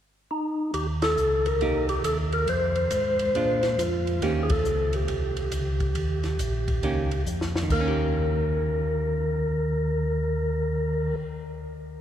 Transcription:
0.31 0.71 D#4 medium
0.73 1.16 D#2 medium
0.73 0.87 G4 medium
0.73 ride medium
1.02 1.47 A4 loud
1.02 snare medium
1.02 ride medium
1.17 1.60 C#2 medium
1.17 hi-hat pedal medium
1.46 1.87 A#4 medium
1.46 ride soft
1.60 2.03 C2 medium
1.60 1.87 A#3 soft
1.60 1.87 D#4 medium
1.60 1.87 G4 medium
1.60 ride soft
1.89 2.04 G4 medium
1.89 ride soft
2.03 2.46 D#2 medium
2.03 2.17 A4 medium
2.03 hi-hat pedal medium
2.03 ride medium
2.32 2.49 A#4 medium
2.32 ride soft
2.47 2.90 F2 medium
2.47 3.83 C5 loud
2.47 ride medium
2.75 ride soft
2.91 3.33 G#2 medium
2.91 hi-hat pedal medium
2.91 ride medium
3.19 ride soft
3.34 3.77 A#2 medium
3.34 3.61 G#3 soft
3.34 3.61 D4 medium
3.34 3.61 F4 medium
3.34 ride soft
3.63 snare soft
3.63 ride soft
3.78 4.20 F2 medium
3.78 4.23 F4 medium
3.78 hi-hat pedal medium
3.78 ride medium
4.07 ride soft
4.21 4.64 D#2 medium
4.21 4.48 D#3 medium
4.21 4.48 A#3 medium
4.21 4.48 C#4 medium
4.21 4.42 G4 loud
4.21 4.48 G4 medium
4.21 ride medium
4.43 4.51 G#4 medium
4.50 4.95 A4 medium
4.50 kick medium
4.50 ride medium
4.65 5.07 C#2 medium
4.65 hi-hat pedal medium
4.93 7.23 G4 medium
4.93 ride soft
5.08 5.51 C2 medium
5.08 ride medium
5.37 ride soft
5.52 5.94 C#2 medium
5.52 hi-hat pedal medium
5.52 ride medium
5.80 kick soft
5.80 ride soft
5.95 6.38 D#2 medium
5.95 ride medium
6.23 snare soft
6.23 ride soft
6.39 6.81 A#1 medium
6.39 hi-hat pedal medium
6.39 ride medium
6.68 kick medium
6.68 ride soft
6.82 7.25 C#2 medium
6.82 7.09 D#3 soft
6.82 7.09 A#3 soft
6.82 7.09 C#4 medium
6.82 7.09 G4 medium
6.82 ride medium
7.11 ride soft
7.26 7.69 F2 medium
7.26 hi-hat pedal medium
7.41 snare soft
7.56 snare medium
7.63 11.11 D#3 medium
7.70 11.14 D#2 medium
7.70 11.20 A#3 medium
7.70 11.16 A#4 medium
7.70 kick medium
7.70 crash medium
7.81 11.28 C#4 medium
7.88 11.36 G4 medium
7.98 cymbal swell soft

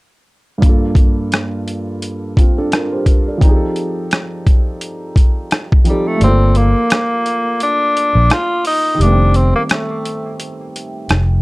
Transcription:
0.58 3.35 G2 medium
0.58 3.37 A#3 medium
0.62 2.34 D4 soft
0.62 2.35 F4 medium
0.62 kick medium
0.62 closed hi-hat medium
0.69 2.37 A4 medium
0.95 kick medium
0.95 closed hi-hat medium
1.32 cross-stick medium
1.32 closed hi-hat medium
1.68 closed hi-hat medium
2.02 closed hi-hat medium
2.37 2.57 C4 soft
2.37 2.56 F4 medium
2.37 kick medium
2.37 closed hi-hat medium
2.58 2.72 D4 medium
2.58 2.72 A4 medium
2.72 2.92 F4 medium
2.72 2.91 A#4 medium
2.72 cross-stick medium
2.72 closed hi-hat medium
2.92 3.26 G4 medium
2.92 3.25 C5 medium
3.06 kick medium
3.06 closed hi-hat medium
3.28 3.54 A4 soft
3.28 3.60 D5 soft
3.37 5.80 F3 medium
3.37 5.81 C4 medium
3.37 kick loud
3.42 5.83 D#4 medium
3.42 5.84 G4 medium
3.42 closed hi-hat medium
3.49 3.53 G#4 medium
3.55 5.89 A4 medium
3.76 closed hi-hat medium
4.11 cross-stick medium
4.11 closed hi-hat medium
4.47 kick medium
4.47 closed hi-hat medium
4.81 closed hi-hat medium
5.16 kick medium
5.16 closed hi-hat medium
5.51 cross-stick medium
5.51 closed hi-hat medium
5.72 kick medium
5.84 6.20 F3 medium
5.84 6.21 C4 soft
5.84 6.21 D#4 soft
5.84 closed hi-hat medium
5.89 6.09 G3 medium
5.89 6.22 G4 soft
5.89 6.23 A4 medium
6.08 6.22 A3 medium
6.16 6.26 A3 medium
6.16 8.96 D5 medium
6.21 6.73 G1 loud
6.21 8.97 A#3 medium
6.21 6.59 C4 medium
6.21 8.98 F4 medium
6.21 closed hi-hat medium
6.28 9.00 A4 medium
6.55 7.61 A#3 medium
6.55 closed hi-hat medium
6.90 cross-stick loud
6.90 closed hi-hat medium
7.26 closed hi-hat medium
7.60 8.34 D4 loud
7.60 closed hi-hat medium
7.97 closed hi-hat medium
8.15 8.29 A#1 medium
8.30 8.66 F4 loud
8.30 cross-stick loud
8.30 closed hi-hat medium
8.65 9.03 D#4 loud
8.65 open hi-hat soft
8.95 11.42 D#3 medium
8.95 11.42 G3 medium
9.00 9.51 F1 loud
9.00 11.42 A3 medium
9.00 9.38 D4 loud
9.00 closed hi-hat medium
9.06 9.10 B3 medium
9.12 11.42 C4 medium
9.34 9.55 C4 medium
9.34 closed hi-hat medium
9.56 9.62 A#3 medium
9.69 10.36 A3 medium
9.69 cross-stick loud
9.69 closed hi-hat medium
10.05 closed hi-hat medium
10.40 closed hi-hat medium
10.76 closed hi-hat medium
11.09 11.42 F1 medium
11.09 cross-stick loud
11.09 closed hi-hat medium

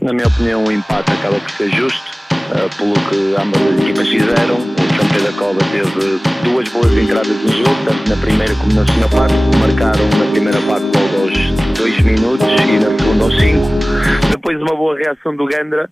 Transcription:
0.25 kick medium
0.25 ride medium
0.66 ride medium
0.90 snare soft
1.07 snare loud
1.07 ride medium
1.32 snare soft
1.48 ride medium
1.73 snare soft
1.89 ride medium
2.12 ride soft
2.30 snare medium
2.30 ride medium
2.55 snare soft
2.72 ride soft
2.95 snare medium
2.95 ride medium
3.13 ride medium
3.37 snare soft
3.54 6.76 G#3 medium
3.54 6.76 C4 medium
3.54 6.77 D#4 medium
3.54 6.77 G4 medium
3.54 snare medium
3.54 ride medium
3.54 shaker soft
3.77 snare soft
3.77 shaker soft
3.95 ride soft
3.95 triangle medium
4.19 snare soft
4.19 shaker medium
4.36 snare loud
4.36 ride medium
4.36 shaker medium
4.60 shaker soft
4.77 snare medium
4.77 ride medium
4.89 snare medium
4.89 ride medium
5.01 snare medium
5.01 ride medium
5.01 shaker medium
5.10 snare medium
5.10 ride medium
5.19 ride medium
5.19 shaker medium
5.42 shaker soft
5.60 snare medium
5.60 ride medium
5.83 snare soft
5.83 shaker medium
6.00 ride medium
6.00 shaker medium
6.25 snare loud
6.25 ride medium
6.25 shaker soft
6.43 snare soft
6.65 ride medium
6.65 shaker medium
6.83 9.06 G#3 medium
6.83 9.07 C4 medium
6.83 9.07 D#4 medium
6.83 9.08 G4 medium
6.83 kick loud
6.83 crash medium
6.83 ride medium
6.83 shaker medium
7.07 shaker soft
7.24 ride medium
7.48 snare soft
7.48 triangle medium
7.48 shaker medium
7.65 snare loud
7.65 ride medium
7.65 shaker medium
7.88 snare soft
7.88 shaker soft
8.06 8.43 F1 loud
8.06 ride medium
8.30 snare medium
8.30 shaker medium
8.47 10.09 C2 medium
8.47 ride medium
8.47 shaker medium
8.70 ride soft
8.70 shaker soft
8.87 snare loud
8.87 ride medium
8.87 triangle medium
9.11 10.07 G#3 medium
9.11 10.08 C4 medium
9.11 10.08 D#4 medium
9.11 10.09 G4 medium
9.11 ride soft
9.11 shaker medium
9.28 snare soft
9.28 ride medium
9.28 shaker medium
9.52 snare loud
9.52 ride medium
9.52 shaker soft
9.70 ride soft
9.93 snare soft
9.93 ride medium
9.93 shaker medium
10.11 12.34 G#3 medium
10.11 12.35 C4 medium
10.11 12.35 D#4 medium
10.11 12.36 G4 medium
10.11 snare loud
10.11 ride medium
10.11 shaker medium
10.34 ride soft
10.34 shaker soft
10.51 snare soft
10.51 ride medium
10.51 triangle medium
10.76 shaker medium
10.93 snare loud
10.93 ride medium
10.93 shaker medium
11.17 shaker soft
11.35 11.72 F1 loud
11.35 ride medium
11.56 snare soft
11.56 shaker medium
11.75 ride medium
11.75 shaker medium
11.99 kick loud
11.99 shaker soft
12.17 ride medium
12.40 13.36 G#3 medium
12.40 13.37 C4 medium
12.40 13.37 D#4 medium
12.40 13.37 G4 loud
12.40 snare soft
12.40 shaker medium
12.57 snare loud
12.57 ride medium
12.57 shaker medium
12.80 ride soft
12.80 shaker soft
12.99 14.34 F1 medium
12.99 snare soft
12.99 ride medium
13.22 shaker medium
13.38 14.34 G#3 medium
13.38 14.34 C#4 medium
13.38 14.34 F4 medium
13.38 14.34 G#4 medium
13.38 kick loud
13.38 ride medium
13.38 shaker medium
13.63 shaker soft
13.81 ride medium
14.03 snare soft
14.03 triangle medium
14.03 shaker medium
14.21 snare loud
14.21 ride medium
14.21 shaker medium

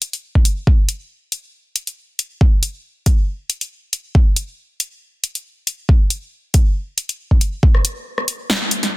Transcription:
0.02 closed hi-hat medium
0.13 closed hi-hat soft
0.35 kick medium
0.45 closed hi-hat medium
0.67 kick loud
0.89 closed hi-hat medium
1.32 closed hi-hat medium
1.76 closed hi-hat medium
1.87 closed hi-hat soft
2.19 closed hi-hat medium
2.41 kick loud
2.63 closed hi-hat medium
3.06 kick medium
3.06 closed hi-hat medium
3.50 closed hi-hat medium
3.61 closed hi-hat soft
3.93 closed hi-hat medium
4.15 kick loud
4.36 closed hi-hat medium
4.80 closed hi-hat medium
5.24 closed hi-hat medium
5.35 closed hi-hat soft
5.67 closed hi-hat medium
5.89 kick loud
6.10 closed hi-hat medium
6.54 kick medium
6.54 closed hi-hat medium
6.98 closed hi-hat medium
7.09 closed hi-hat soft
7.31 kick medium
7.41 closed hi-hat medium
7.63 kick loud
7.75 cross-stick medium
7.85 closed hi-hat medium
8.18 cross-stick medium
8.28 closed hi-hat medium
8.50 snare loud
8.71 closed hi-hat medium
8.83 snare soft
8.83 closed hi-hat soft

